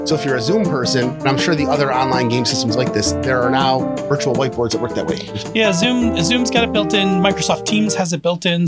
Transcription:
Already playing: D4
0.09 C2 F3 A3 F4 F5, high bongo, high conga, maracas
0.28 A3, high bongo, high conga, maracas
0.46 A3 A4 C5, high conga, maracas
0.64 C2 C4, high bongo, low bongo, high conga, maracas
0.83 D#3 C4 D#4 D#5, high bongo, high conga, maracas
1.01 D#3 A#3 D#4 D#5, high bongo, high conga, maracas
1.20 D4, high bongo, high conga, maracas
1.38 G3 G4 A#4, high bongo, high conga, maracas
1.57 F2 C4, high bongo, high conga, maracas
1.75 D#3 G#3 D#4 D#5, high bongo, high conga, maracas
1.93 A3 D#4 A4 C#5, high conga, maracas
2.12 A#1, high bongo, low bongo, high conga, maracas
2.30 F3 D#4 F4 G4, high bongo, maracas
2.49 C4, high bongo, high conga, maracas
2.68 D3 A3 D4 D5, high bongo, high conga, maracas
2.86 F3 F4 G4, high bongo, high conga, maracas
3.04 F2 D3 D4 D5, high bongo, high conga, maracas
3.23 G3, high bongo, high conga, maracas
3.42 F3 C4 F4 G4, high conga, maracas
3.60 B1, high bongo, low bongo, high conga, maracas
3.79 D3 C4 D4 D5, high bongo, high conga, maracas
3.97 D3 G3 D4 D5, high bongo, high conga, maracas
4.16 A3, high bongo, high conga, maracas
4.34 F3 F4 A4, high bongo, high conga, maracas
4.52 E2, high bongo, high conga, maracas
4.71 E3 E4 E5, high bongo, high conga, maracas
4.90 G#3 G#4 B4, high conga, maracas
5.07 A1, high bongo, low bongo, high conga, maracas
5.27 G3 G4 A4, high bongo, maracas
5.45 high bongo, high conga, maracas
5.64 E3 E4 E5, high bongo, high conga, maracas
5.82 G3 G4 A4, high bongo, high conga, maracas
6.00 E2 E3 C4 E4 E5, high bongo, high conga, maracas
6.19 high bongo, high conga, maracas
6.38 G3 G4 A4, high conga, maracas
6.56 D#2 C4, high bongo, low bongo, high conga, maracas
6.75 D#3 D#4 G4 D#5, high bongo, high conga, maracas
6.93 D#3 D#4 D#5, high bongo, high conga, maracas
7.12 high bongo, high conga, maracas
7.30 G3 G4 A#4, high bongo, high conga, maracas
7.48 A#1, high bongo, high conga, maracas
7.67 D#3 D#4 D#5, high bongo, high conga, maracas
7.86 G3 G4 A#4, high conga, maracas

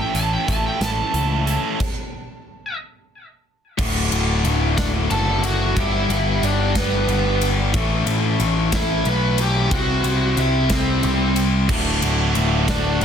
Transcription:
Already playing: A2 E3 A3 C#4 E4 A4
0.00 G5
0.13 A1 A3 C#4 E4 A4 A5, closed hi-hat
0.34 G5
0.46 A1 A3 C#4 E4 A4 A5, kick, closed hi-hat
0.67 G5
0.80 A1 A2 E3 A3 C#4 E4 A4 A5, snare, closed hi-hat
1.13 C#2 A3 C#4 E4 A4, closed hi-hat
1.46 A3 C#4 E4 A4, closed hi-hat
1.80 kick, crash
3.78 D1 D2 A2 D3 A3 F#4, kick, crash
4.11 D1 D3 A3 F#4, ride
4.44 D1 A2 D3 A3 F#4, ride
4.77 D3 A3 D4 F#4 D5, kick, snare, ride
5.10 F#1 A2 D3 A3 F#4 A4 A5, ride
5.44 D3 A3 F#4 F#5, ride
5.76 G1 G2 D3 G3 B3 D4 E4 G4 E5, kick, ride
6.09 G1 G3 B3 D4 G4, ride
6.42 G1 G3 B3 D4 G4 D5, ride
6.75 G3 B3 D4 G4 B4, kick, snare, ride
7.07 G1 G3 B3 D4, ride
7.11 G4
7.42 G3 B3 D4 G4, ride
7.74 A1 A2 E3 A3 C#4 E4 A4, kick, ride
8.06 A1 A3 C#4 E4 A4, ride
8.39 A1 A3 C#4 E4 A4, ride
8.72 A3 C#4 E4 A4 E5, kick, snare, ride
9.05 B1 A3 C#4 E4 A4 B4 B5, ride
9.38 A3 C#4 E4 G4 A4 G5, ride
9.71 C2 C3 G3 C4 E4 F#4 G4 C5 F#5, kick, ride
10.04 C2 C4 E4 G4 C5, ride
10.37 C2 C4 E4 G4 C5 E5, ride
10.69 C4 E4 G4 C5, kick, snare, ride
11.02 C2 C4 E4 G4 C5, ride
11.35 C4 E4 G4 C5, ride
11.68 D2 A2 D3 A3 F#4, kick, crash
12.02 D1 D3 A3 F#4, ride
12.35 D1 A2 D3 A3 F#4, ride
12.68 D3 A3 D4 F#4 D5, kick, snare, ride
13.00 F#1 A2 D3 A3, ride

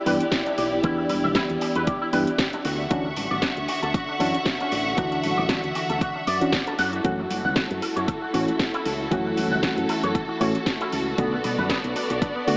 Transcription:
Already playing: E4 G4 D5
0.06 G2 E3 B3 D4 G4 B4, open hi-hat
0.20 closed hi-hat
0.32 kick, snare, closed hi-hat
0.46 D4, closed hi-hat
0.58 B1 G4, open hi-hat
0.83 E2 E3 B3 D4 E4 G4, kick, closed hi-hat
0.98 E4
1.09 E1 E4, open hi-hat, high conga
1.24 B1 E5, high conga, low conga
1.35 E4, kick, snare, closed hi-hat
1.50 E2, closed hi-hat
1.61 G4, open hi-hat
1.75 E2 B4, closed hi-hat
1.87 G4, kick, closed hi-hat
2.02 E4
2.12 G2 E3 B3 D4 G4 B4, open hi-hat
2.27 closed hi-hat
2.38 kick, snare, closed hi-hat
2.53 D4, closed hi-hat
2.64 D2 D3 F#4 E5 F#5 C#6, open hi-hat
2.90 D2 E3 C#4 D4 F#4, kick, closed hi-hat
3.05 D4
3.16 A1 D4, open hi-hat, high conga
3.31 A1 D5, high conga, low conga
3.42 D4, kick, snare, closed hi-hat
3.57 D2, closed hi-hat
3.68 F#4, open hi-hat
3.83 D2 A4, closed hi-hat
3.94 F#4, kick, closed hi-hat
4.09 D4
4.20 F#2 E3 C#4 D4 F#4 A4, open hi-hat
4.35 closed hi-hat
4.46 kick, snare, closed hi-hat
4.60 C#4, closed hi-hat
4.72 A1 F#4, open hi-hat
4.97 D2 D3 E3 D4 F#4, kick, closed hi-hat
5.12 D4, closed hi-hat
5.23 A1 D4, open hi-hat, high conga
5.37 A1 D5, high conga, low conga
5.49 D4, kick, snare, closed hi-hat
5.64 D2, closed hi-hat
5.75 F#4, open hi-hat
5.90 D2 A4, closed hi-hat
6.01 F#4, kick, closed hi-hat
6.16 D4
6.27 F#2 D5, open hi-hat
6.41 E3 C#4 D4 F#4, closed hi-hat
6.52 kick, snare, closed hi-hat
6.67 A4, closed hi-hat
6.79 F#2 E4 F#4 A4 F#5, open hi-hat
6.93 F#4, closed hi-hat
7.04 F#2 E3 A3 C#4 F#4, kick, closed hi-hat
7.19 F#4
7.30 F#1 F#4, open hi-hat, high conga
7.45 C#2 F#5, high conga, low conga
7.56 F#4, kick, snare, closed hi-hat
7.71 F#2, closed hi-hat
7.82 A4, open hi-hat
7.96 F#2 C#5, closed hi-hat
8.08 A4, kick, closed hi-hat
8.22 F#4
8.34 A2 E3 A3 C#4 F#4 C#5, open hi-hat
8.48 closed hi-hat
8.59 kick, snare, closed hi-hat
8.74 E4, closed hi-hat
8.85 C#2 A4, open hi-hat
9.11 F#2 E3 A3 C#4 F#4, kick, closed hi-hat
9.26 F#4
9.37 F#1 F#4, open hi-hat, high conga
9.51 C#2 F#5, high conga, low conga
9.63 F#4, kick, snare, closed hi-hat
9.78 F#2, closed hi-hat
9.89 A4, muted fingered electric bass stroke, open hi-hat
10.03 F#2 C#5, closed hi-hat
10.15 A4, kick, closed hi-hat
10.29 F#4
10.40 A2 E3 A3 C#4 F#4 C#5, open hi-hat
10.55 closed hi-hat
10.66 kick, snare, closed hi-hat
10.81 E4, closed hi-hat
10.92 C#2 A4, open hi-hat
11.18 B1 D3 A3 B3 F#4 D5, kick, closed hi-hat
11.33 B3
11.44 B2 B3, open hi-hat, high conga
11.58 F#2 B4, high conga, low conga
11.70 B3, kick, snare, closed hi-hat
11.84 B1, closed hi-hat
11.96 D4, open hi-hat
12.10 B1 F#4, closed hi-hat
12.22 D4, kick, closed hi-hat
12.36 B3
12.47 D2 D3 A3 B3 F#4, open hi-hat

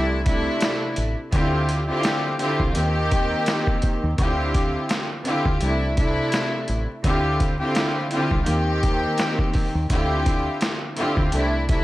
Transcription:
Already playing: C2 C3 A3 D4 E4
0.25 C3 A3 D4 E4, kick, closed hi-hat
0.61 snare, closed hi-hat
0.96 A1, closed hi-hat
1.32 D2 D3 C4 E4 F4 G4, kick, closed hi-hat
1.69 closed hi-hat
1.88 D3 C4 E4 F4 G4
2.03 snare, closed hi-hat
2.39 D3 C4 E4 F4 G4, closed hi-hat
2.60 C2, kick
2.73 D#2 D#3 A#3 C4 G4, closed hi-hat
3.11 kick, closed hi-hat
3.46 snare, closed hi-hat
3.67 kick
3.82 kick, closed hi-hat
4.04 D#2
4.18 D2 D3 C4 E4 F4 G4, kick, closed hi-hat
4.54 kick, closed hi-hat
4.89 snare, closed hi-hat
5.25 D3 C4 E4 F4 G4, closed hi-hat
5.46 D2, kick
5.61 C2 C3 A3 D4 E4, closed hi-hat
5.96 C3 A3 D4 E4, kick, closed hi-hat
6.32 snare, closed hi-hat
6.68 A1, closed hi-hat
7.04 D2 D3 C4 E4 F4 G4, kick, closed hi-hat
7.40 kick, closed hi-hat
7.59 D3 C4 E4 F4 G4
7.75 snare, closed hi-hat
8.11 D3 C4 E4 F4 G4, closed hi-hat
8.31 C2, kick
8.45 D#2 D#3 A#3 C4 G4, closed hi-hat
8.83 kick, closed hi-hat
9.18 snare, closed hi-hat
9.39 kick
9.54 kick, open hi-hat
9.75 D#2
9.90 D2 D3 C4 E4 F4 G4, kick, closed hi-hat
10.26 kick, closed hi-hat
10.61 snare, closed hi-hat
10.97 D3 C4 E4 F4 G4, closed hi-hat
11.17 D2, kick
11.32 C2 C3 A3 D4 E4, closed hi-hat
11.68 C3 A3 D4 E4, kick, closed hi-hat

